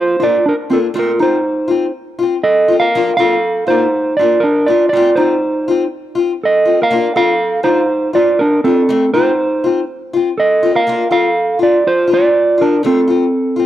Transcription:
0.00 0.19 F4 medium
0.00 0.23 C5 medium
0.20 0.37 A#3 soft
0.20 0.37 D4 soft
0.20 0.43 F4 medium
0.20 0.36 F4 soft
0.20 0.45 D5 medium
0.46 0.52 D4 medium
0.46 0.55 A#4 medium
0.70 0.87 A#3 soft
0.70 0.77 C4 medium
0.70 0.86 D4 soft
0.70 0.85 F4 medium
0.70 0.79 A4 medium
0.94 1.10 A3 medium
0.94 1.11 C4 medium
0.94 1.19 F4 medium
0.94 1.11 F4 medium
0.99 1.21 A#4 medium
1.19 1.36 C4 soft
1.19 1.91 D#4 medium
1.19 1.35 F4 soft
1.19 1.92 C5 medium
1.68 1.85 C4 soft
1.68 1.84 F4 soft
2.19 2.34 F4 medium
2.23 2.36 C4 soft
2.43 2.79 A4 medium
2.43 2.79 D#5 medium
2.68 2.86 C4 soft
2.68 2.84 F4 soft
2.80 3.16 A#4 medium
2.80 3.16 F5 loud
2.95 3.10 F3 medium
2.95 3.10 A#3 medium
2.95 3.10 D4 medium
2.95 3.11 F4 medium
3.17 3.34 D4 soft
3.17 3.34 F4 medium
3.17 3.66 A4 medium
3.17 3.64 F5 loud
3.21 3.35 A#3 soft
3.67 3.85 A#3 soft
3.67 3.84 D4 soft
3.67 4.15 D#4 medium
3.67 3.83 F4 soft
3.67 4.14 C5 medium
4.17 4.34 F4 soft
4.17 4.42 F4 medium
4.17 4.43 D5 medium
4.21 4.36 A#3 soft
4.21 4.35 D4 soft
4.40 4.66 D4 medium
4.40 4.67 A#4 medium
4.66 4.84 D4 soft
4.66 4.83 F4 soft
4.66 4.92 F4 medium
4.66 4.88 D5 medium
4.89 5.16 F4 medium
4.89 5.16 D5 medium
4.93 5.08 A3 medium
4.93 5.09 C4 medium
4.93 5.10 F4 medium
5.15 5.88 D#4 medium
5.15 5.32 F4 medium
5.15 5.87 C5 medium
5.20 5.34 C4 soft
5.68 5.84 C4 soft
5.68 5.82 F4 soft
6.15 6.33 C4 soft
6.15 6.31 F4 soft
6.44 6.77 A4 medium
6.44 6.82 D#5 medium
6.65 6.82 C4 soft
6.65 6.81 F4 soft
6.82 7.15 A#4 medium
6.82 7.16 F5 medium
6.91 7.06 A#3 medium
6.91 7.06 D4 medium
6.91 7.07 F4 medium
7.16 7.32 D4 soft
7.16 7.31 F4 soft
7.16 7.62 A4 medium
7.16 7.67 F5 loud
7.63 7.81 D4 soft
7.63 8.10 D#4 medium
7.63 7.79 F4 soft
7.63 8.10 C5 medium
8.13 8.31 D4 soft
8.13 8.29 F4 soft
8.13 8.38 F4 medium
8.13 8.40 D5 medium
8.39 8.63 D4 medium
8.39 8.62 A#4 medium
8.64 9.10 C4 medium
8.64 8.81 D4 soft
8.64 8.79 F4 soft
8.64 9.13 A4 medium
8.89 9.04 A3 medium
8.89 9.05 C4 medium
8.89 muted steel-string acoustic guitar stroke medium
9.14 9.30 C4 soft
9.14 9.84 D#4 medium
9.14 9.29 F4 soft
9.14 9.84 C5 medium
9.64 9.80 C4 soft
9.64 9.79 F4 soft
10.13 10.30 C4 soft
10.13 10.28 F4 medium
10.38 10.72 A4 medium
10.38 10.73 D#5 medium
10.63 10.79 C4 soft
10.63 10.77 F4 medium
10.75 11.09 A#4 medium
10.75 11.11 F5 medium
10.87 11.02 A#3 medium
10.87 11.02 D4 medium
10.87 11.03 F4 medium
11.11 11.26 F4 medium
11.11 11.57 A4 medium
11.11 11.63 F5 loud
11.59 11.76 D4 soft
11.59 11.75 F4 soft
11.59 11.85 F4 medium
11.63 11.87 D5 medium
11.87 12.09 F4 medium
11.87 12.10 C5 medium
12.07 12.26 D4 soft
12.07 12.24 F4 medium
12.13 12.58 F4 medium
12.13 12.63 D5 medium
12.58 12.74 F4 medium
12.58 12.85 A#4 medium
12.62 12.76 D4 soft
12.62 12.84 D4 medium
12.83 12.99 A3 medium
12.83 12.99 C4 medium
12.83 13.66 C4 medium
12.83 13.00 F4 medium
12.83 13.66 A4 medium
13.07 13.25 C4 soft
13.07 13.23 F4 soft
13.56 13.66 C4 soft
13.56 13.66 F4 medium

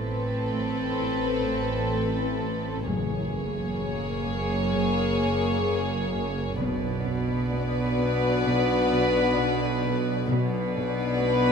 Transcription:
0.00 2.82 A1 medium
0.00 2.82 A2 medium
0.00 2.82 C4 medium
0.00 2.83 C4 medium
0.00 2.82 A4 medium
0.00 2.82 B4 medium
0.00 2.83 B4 medium
0.00 impact medium
0.05 0.34 A3 soft
0.52 0.81 A2 soft
1.00 1.28 A2 medium
1.46 1.74 A2 soft
1.94 2.21 A2 soft
2.41 2.68 A2 soft
2.86 6.59 F#1 medium
2.86 4.22 F#2 medium
2.86 6.59 F#2 medium
2.86 3.15 F#2 medium
2.86 6.55 A#3 medium
2.86 6.41 A#3 medium
2.86 6.55 G#4 medium
2.86 6.41 G#4 medium
2.86 6.55 C#5 medium
3.33 3.61 F#2 medium
3.80 4.08 F#3 medium
4.26 4.54 F#2 medium
4.73 5.01 F#2 medium
5.19 5.47 F#2 soft
5.67 5.94 F#2 soft
6.13 6.41 F#2 medium
6.58 10.26 B1 medium
6.58 10.29 B1 medium
6.58 7.94 B2 medium
6.58 10.26 B2 medium
6.58 6.88 B2 medium
6.58 10.26 B3 medium
6.58 10.26 D4 medium
6.58 10.25 F#4 medium
6.58 10.26 B4 medium
6.58 10.26 D5 medium
7.05 7.33 B2 medium
7.52 7.80 B3 medium
7.99 8.26 B2 medium
8.45 8.73 B2 medium
8.92 9.19 B2 medium
9.38 9.66 B2 medium
9.84 10.12 B2 medium
10.29 11.51 B1 medium
10.29 10.58 B2 loud
10.29 11.51 B2 medium
10.29 11.51 B3 medium
10.29 11.51 D4 loud
10.29 11.51 F#4 medium
10.29 11.51 B4 loud
10.29 11.51 D5 medium
10.77 11.04 B2 medium
11.22 11.49 B3 medium

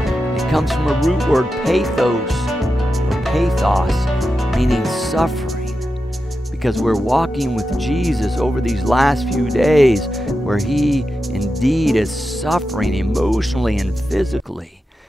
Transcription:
0.00 0.38 B3 medium
0.00 0.94 C#4 medium
0.00 1.24 A4 medium
0.04 1.31 B1 loud
0.04 1.65 F#3 medium
0.04 1.61 A3 medium
0.04 2.59 B3 medium
0.04 1.63 D4 medium
0.04 1.63 F#4 medium
0.04 2.59 A4 medium
0.04 1.62 C#5 medium
0.04 kick loud
0.04 shaker soft
0.39 0.70 B3 medium
0.39 shaker medium
0.55 kick loud
0.55 frame drum medium
0.55 low conga medium
0.55 shaker soft
0.70 1.20 B3 medium
0.70 snare loud
0.70 shaker soft
0.88 2.47 D4 medium
1.03 shaker medium
1.20 1.97 B3 medium
1.20 shaker soft
1.35 shaker soft
1.52 2.83 A4 medium
1.64 2.67 F#3 medium
1.64 2.57 A3 medium
1.64 2.58 D4 medium
1.64 2.59 A4 medium
1.64 2.58 C#5 medium
1.64 kick medium
1.64 shaker medium
1.84 frame drum medium
1.84 shaker soft
1.98 2.29 B3 medium
1.98 snare loud
1.98 shaker soft
2.30 2.45 B1 medium
2.30 2.79 B3 medium
2.30 shaker medium
2.47 4.07 D4 medium
2.47 shaker soft
2.60 3.86 B1 loud
2.60 4.17 A3 medium
2.60 4.18 C#4 medium
2.60 4.18 E4 medium
2.60 5.15 F#4 medium
2.60 kick loud
2.60 shaker soft
2.64 4.19 F#4 medium
2.79 3.57 B3 medium
2.94 shaker medium
3.11 4.43 A4 medium
3.11 kick loud
3.11 low conga medium
3.11 frame drum medium
3.11 shaker soft
3.25 4.84 F#3 medium
3.25 snare loud
3.25 shaker soft
3.57 3.89 B3 medium
3.57 shaker medium
3.76 shaker soft
3.89 4.53 B1 medium
3.89 4.38 B3 medium
3.89 low conga medium
3.89 shaker soft
4.07 5.75 D4 medium
4.21 4.66 A3 medium
4.21 4.67 E4 medium
4.21 4.67 F#4 loud
4.21 4.67 C#5 medium
4.21 kick loud
4.21 shaker medium
4.39 6.25 B3 medium
4.39 shaker soft
4.53 4.68 F#1 medium
4.53 snare loud
4.53 shaker soft
4.69 5.13 A3 medium
4.69 5.14 E4 medium
4.69 5.14 F#4 loud
4.69 6.03 A4 medium
4.69 5.13 C#5 medium
4.85 5.22 F#3 medium
4.85 low conga medium
4.85 shaker medium
5.03 frame drum medium
5.03 shaker soft
5.15 7.70 B1 medium
5.15 6.72 A3 medium
5.15 6.73 B3 medium
5.15 12.79 B3 medium
5.15 6.74 D4 medium
5.15 6.74 F#4 medium
5.15 7.70 A4 medium
5.15 10.24 F#5 medium
5.15 shaker soft
5.49 shaker medium
5.67 shaker soft
5.81 shaker soft
6.13 shaker medium
6.31 shaker soft
6.45 shaker soft
6.75 7.68 A3 medium
6.75 7.69 B3 medium
6.75 7.69 D4 medium
6.75 7.70 G4 medium
6.75 shaker medium
6.95 shaker soft
7.09 shaker soft
7.41 shaker medium
7.58 shaker soft
7.70 10.25 B1 medium
7.70 9.27 G3 medium
7.70 10.25 G3 medium
7.70 9.28 B3 medium
7.70 9.29 C#4 medium
7.70 10.25 C#5 medium
7.70 shaker soft
7.74 9.29 F#4 medium
8.04 shaker medium
8.22 shaker soft
8.37 shaker soft
8.68 shaker medium
8.86 shaker soft
9.00 shaker soft
9.30 10.23 G3 medium
9.30 10.24 B3 medium
9.30 10.24 C#4 medium
9.30 10.25 G4 medium
9.30 shaker medium
9.50 shaker soft
9.64 shaker soft
9.96 shaker medium
10.14 shaker soft
10.26 12.80 B1 medium
10.26 11.83 A3 medium
10.26 11.83 C#4 medium
10.26 11.84 D4 medium
10.26 12.80 A4 medium
10.26 shaker soft
10.30 11.85 F#4 medium
10.60 shaker medium
10.78 shaker soft
10.92 shaker soft
11.24 shaker medium
11.41 shaker soft
11.55 shaker soft
11.85 12.78 A3 medium
11.85 12.79 C#4 medium
11.85 12.80 D4 medium
11.85 12.80 A4 medium
11.85 shaker medium
12.05 shaker soft
12.20 shaker soft
12.51 shaker medium
12.69 shaker soft
12.80 14.40 B1 medium
12.80 14.40 D3 medium
12.80 14.38 A3 medium
12.80 14.38 C#4 medium
12.80 14.39 E4 medium
12.80 14.40 F#4 medium
12.80 14.40 C#5 medium
12.80 shaker soft
13.15 shaker medium
13.33 shaker soft
13.47 shaker soft
13.79 shaker medium
13.97 shaker soft
14.11 shaker soft

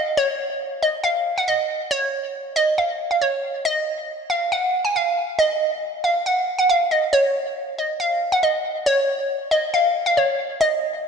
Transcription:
0.00 0.11 D#5 medium
0.17 0.58 C#5 loud
0.83 0.99 D#5 medium
1.04 1.34 F5 medium
1.38 1.45 F#5 medium
1.48 1.89 D#5 medium
1.91 2.32 C#5 loud
2.56 2.72 D#5 loud
2.78 3.09 F5 medium
3.11 3.19 F5 medium
3.21 3.62 C#5 medium
3.65 4.06 D#5 loud
4.30 4.46 F5 medium
4.52 4.83 F#5 medium
4.85 4.93 G#5 medium
4.96 5.37 F5 medium
5.39 5.80 D#5 loud
6.04 6.20 F5 medium
6.26 6.57 F#5 medium
6.59 6.67 F#5 medium
6.70 6.86 F5 medium
6.91 7.07 D#5 medium
7.13 7.54 C#5 loud
7.78 7.95 D#5 medium
8.00 8.30 F5 medium
8.32 8.40 F#5 medium
8.43 8.84 D#5 medium
8.86 9.27 C#5 loud
9.51 9.68 D#5 medium
9.74 10.04 F5 medium
10.06 10.14 F5 medium
10.17 10.58 C#5 medium
10.61 11.02 D#5 loud

